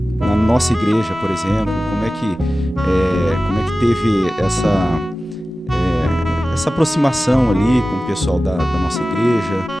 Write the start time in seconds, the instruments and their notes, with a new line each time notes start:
Already playing: fingered electric bass B1, tine electric piano E3 A3 C#4 F#4
0.20 fingered electric bass E1, tine electric piano E3 B3 G#4 D#5, tenor saxophone E4
0.57 tenor saxophone F#4
0.75 tenor saxophone G#4
0.93 tenor saxophone E4
1.32 muted fingered electric bass stroke
1.49 fingered electric bass G#1
1.65 tine electric piano E3 B3 D#4 B4, tenor saxophone D#4
2.39 fingered electric bass C#2, tine electric piano F3 B3 C#4 G#4
2.76 fingered electric bass C#2, tenor saxophone C#4
3.11 fingered electric bass F#1, tine electric piano E3 A3 C#4 F#4
3.32 tenor saxophone E4
3.51 tenor saxophone F#4
3.68 tenor saxophone G#4
4.22 tenor saxophone F#4, muted fingered electric bass stroke
4.40 fingered electric bass A1, tenor saxophone F#4
4.57 tine electric piano E3 A3 C#4 F#4
5.68 fingered electric bass B1, tenor saxophone F#4
6.03 fingered electric bass E1, tine electric piano E3 B3 D#4 G#4
6.07 tenor saxophone E4
6.25 tenor saxophone E4
6.44 tenor saxophone C#4
6.81 tenor saxophone D#4
7.14 muted fingered electric bass stroke
7.31 fingered electric bass G#1, tenor saxophone B3
7.48 tine electric piano E3 B3 D#4 F#4
7.54 tenor saxophone B3, tine electric piano G#4
8.21 fingered electric bass C#2, tine electric piano F3 B3 C#4 G#4
8.59 fingered electric bass C#2, tenor saxophone F#4
8.94 tine electric piano E3 A3 C#4 F#4, tenor saxophone E4
9.15 tenor saxophone E4
9.69 tenor saxophone C#4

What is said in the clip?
na nossa igreja, por exemplo? Como é que, é, como é que teve essa, é, essa aproximação ali com o pessoal da, da nossa igreja?